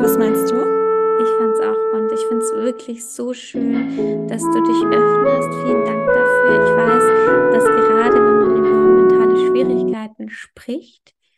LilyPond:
<<
  \new Staff \with { instrumentName = "Clarinet" } { \time 4/4 \key a \major \tempo 4 = 74 a'2. r4 | r4 e'8 gis'8 cis''4 b'4 | a'8 b'8 a'8 gis'8 fis'2 | }
  \new Staff \with { instrumentName = "Grand piano" } { \time 4/4 \key a \major <a,, fis a cis' a'>1 | a,,8 <e a e' gis'>4 <e a e' gis'>8 e,8 <e a e' gis'>4 <e a e' gis'>8 | b,,8 <d cis' e' fis'>4 <d cis' e' fis'>8 d,8 <fis b e' fis'>4 <fis b e' fis'>8 | }
>>